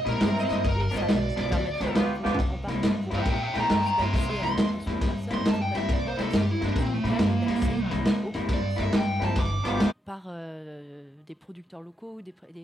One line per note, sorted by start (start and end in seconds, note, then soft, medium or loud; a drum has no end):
0.05 0.18 A#2 loud
0.05 0.29 C3 medium
0.05 0.29 G3 medium
0.05 0.29 A#3 medium
0.05 0.29 E4 loud
0.05 0.21 A#4 medium
0.05 snare soft
0.05 ride medium
0.20 0.44 G2 medium
0.20 0.64 C4 medium
0.20 0.64 E4 medium
0.20 0.65 A#4 medium
0.20 0.36 A#4 medium
0.20 snare loud
0.20 ride medium
0.40 0.52 D#5 medium
0.48 0.62 G2 medium
0.48 0.64 C3 medium
0.48 0.64 G3 medium
0.48 0.64 A#3 medium
0.48 0.64 E4 medium
0.48 snare soft
0.48 ride medium
0.53 0.66 D#5 medium
0.64 0.88 G1 medium
0.64 kick loud
0.64 ride medium
0.68 0.81 A#4 medium
0.82 0.94 A#4 medium
0.91 1.05 G1 medium
0.91 1.16 G2 medium
0.91 1.16 F3 medium
0.91 1.16 B3 medium
0.91 1.16 D4 loud
0.91 snare soft
0.91 ride medium
0.97 1.10 D#5 medium
1.08 1.32 B1 medium
1.08 1.94 D5 loud
1.08 snare loud
1.08 ride medium
1.36 1.49 B1 medium
1.36 1.61 G2 medium
1.36 1.60 F3 medium
1.36 1.60 B3 medium
1.36 1.60 D4 medium
1.36 snare soft
1.36 ride medium
1.52 1.75 D2 medium
1.52 kick loud
1.52 ride medium
1.81 1.93 D2 loud
1.81 2.05 G2 medium
1.81 2.05 F3 medium
1.81 2.05 B3 medium
1.81 2.04 D4 loud
1.81 snare soft
1.81 ride medium
1.94 2.19 D2 medium
1.94 2.12 B3 medium
1.94 2.12 F4 medium
1.94 2.13 G4 medium
1.94 snare loud
1.94 ride medium
2.22 2.36 D2 medium
2.22 2.40 G2 medium
2.22 2.39 F3 medium
2.22 2.38 B3 medium
2.22 2.39 B3 medium
2.22 2.39 D4 medium
2.22 2.39 F4 medium
2.22 2.39 G4 loud
2.22 snare medium
2.34 floor tom medium
2.39 2.63 C2 medium
2.39 kick loud
2.39 ride medium
2.67 2.80 C2 medium
2.67 2.92 C3 medium
2.67 2.92 G3 medium
2.67 2.92 A#3 medium
2.67 2.92 E4 medium
2.67 snare soft
2.67 ride medium
2.83 3.06 G2 medium
2.83 snare loud
2.83 ride medium
3.11 3.24 G2 medium
3.11 3.35 C3 medium
3.11 3.35 G3 medium
3.11 3.35 A#3 medium
3.11 3.35 E4 medium
3.11 3.28 E5 medium
3.11 snare soft
3.11 ride medium
3.15 3.28 G5 medium
3.25 3.50 A#2 medium
3.25 3.42 E5 medium
3.25 kick loud
3.25 snare soft
3.25 ride medium
3.30 3.43 G5 medium
3.43 3.56 E5 medium
3.43 3.57 G5 medium
3.54 3.68 A#2 medium
3.54 3.79 C3 medium
3.54 3.79 G3 medium
3.54 3.78 A#3 medium
3.54 3.78 E4 loud
3.54 snare soft
3.54 ride medium
3.58 3.71 G5 medium
3.58 3.72 A#5 medium
3.70 3.94 G2 medium
3.70 3.85 G5 medium
3.70 snare loud
3.70 ride medium
3.74 3.86 A#5 medium
3.86 3.99 G5 medium
3.86 4.00 A#5 medium
3.98 4.11 G2 medium
3.98 4.23 C3 medium
3.98 4.23 G3 medium
3.98 4.23 A#3 medium
3.98 4.22 E4 medium
3.98 4.14 E5 medium
3.98 4.14 C6 medium
3.98 snare soft
3.98 ride medium
4.13 4.37 C2 medium
4.13 4.28 E5 medium
4.13 4.29 C6 medium
4.13 kick loud
4.13 snare soft
4.13 ride medium
4.29 4.43 E5 medium
4.29 4.43 C6 medium
4.42 4.54 C2 medium
4.42 4.67 C3 medium
4.42 4.67 G3 medium
4.42 4.66 A#3 medium
4.42 4.66 E4 medium
4.42 4.67 C6 medium
4.42 snare soft
4.42 ride medium
4.57 4.81 E2 medium
4.57 snare loud
4.57 ride medium
4.86 4.98 E2 medium
4.86 5.11 C3 medium
4.86 5.11 G3 medium
4.86 5.10 A#3 medium
4.86 5.10 E4 medium
4.86 snare soft
4.86 ride medium
5.01 5.25 G2 medium
5.01 kick loud
5.01 snare soft
5.01 ride medium
5.30 5.43 G2 medium
5.30 5.55 C3 medium
5.30 5.54 G3 medium
5.30 5.54 A#3 medium
5.30 5.54 E4 medium
5.30 5.49 C6 loud
5.30 snare soft
5.30 ride medium
5.45 5.62 A5 medium
5.45 snare loud
5.45 ride medium
5.62 5.75 G5 medium
5.75 5.87 G2 medium
5.75 5.98 C3 medium
5.75 5.98 G3 medium
5.75 5.98 A#3 medium
5.75 5.98 E4 medium
5.75 5.93 E5 loud
5.75 snare soft
5.75 ride medium
5.89 6.12 C2 medium
5.89 kick loud
5.89 ride medium
5.93 6.05 D5 loud
6.08 6.22 C5 medium
6.17 6.30 C2 medium
6.17 6.42 C3 medium
6.17 6.42 G3 medium
6.17 6.41 A#3 medium
6.17 6.41 E4 loud
6.17 snare soft
6.17 ride medium
6.22 6.34 A4 medium
6.33 6.56 G2 medium
6.33 6.51 G4 medium
6.33 snare loud
6.33 ride medium
6.51 6.63 E4 medium
6.61 6.74 G2 medium
6.61 6.85 C3 medium
6.61 6.85 G3 medium
6.61 6.85 A#3 medium
6.61 6.85 E4 medium
6.61 snare soft
6.61 ride medium
6.66 6.78 D4 loud
6.76 6.99 A#2 loud
6.76 kick loud
6.76 ride medium
6.80 6.93 C4 medium
6.93 7.06 A3 medium
7.04 7.16 A#2 loud
7.04 7.28 C3 medium
7.04 7.28 G3 medium
7.04 7.28 A#3 medium
7.04 7.28 E4 loud
7.04 snare soft
7.04 ride medium
7.10 7.92 A#3 medium
7.19 7.43 G2 medium
7.19 snare loud
7.19 ride medium
7.46 7.60 G2 medium
7.46 7.72 C3 medium
7.46 7.72 G3 medium
7.46 7.71 A#3 medium
7.46 7.71 E4 medium
7.46 snare soft
7.46 ride medium
7.62 7.86 C2 medium
7.62 kick loud
7.62 ride medium
7.91 8.04 C2 loud
7.91 8.16 C3 medium
7.91 8.15 G3 medium
7.91 8.15 A#3 medium
7.91 8.15 E4 medium
7.91 snare soft
7.91 ride medium
8.05 8.30 E2 medium
8.05 snare loud
8.05 ride medium
8.34 8.47 E2 medium
8.34 8.59 C3 medium
8.34 8.59 G3 medium
8.34 8.59 A#3 medium
8.34 8.59 E4 medium
8.34 snare soft
8.34 ride medium
8.49 8.73 G2 medium
8.49 kick loud
8.49 snare soft
8.49 ride medium
8.53 8.80 D5 loud
8.76 8.91 G2 medium
8.76 9.02 C3 medium
8.76 9.02 G3 medium
8.76 9.02 A#3 medium
8.76 9.01 E4 medium
8.76 snare soft
8.76 ride medium
8.83 8.96 E5 medium
8.93 9.17 G2 medium
8.93 9.23 G5 medium
8.93 snare loud
8.93 ride medium
9.20 9.34 G2 medium
9.20 9.37 C3 medium
9.20 9.37 G3 medium
9.20 9.37 A#3 medium
9.20 9.36 E4 medium
9.20 snare soft
9.20 ride medium
9.25 9.38 A5 medium
9.36 9.60 G1 medium
9.36 kick loud
9.36 snare soft
9.36 ride medium
9.40 9.67 D6 medium
9.64 9.77 G1 medium
9.64 9.89 G2 medium
9.64 9.89 F3 medium
9.64 9.93 B3 medium
9.64 9.89 B3 medium
9.64 9.88 D4 medium
9.64 9.93 F4 medium
9.64 9.93 G4 medium
9.64 snare soft
9.64 ride medium
9.69 9.93 D6 loud
9.80 9.93 D2 medium
9.80 snare loud
9.80 ride medium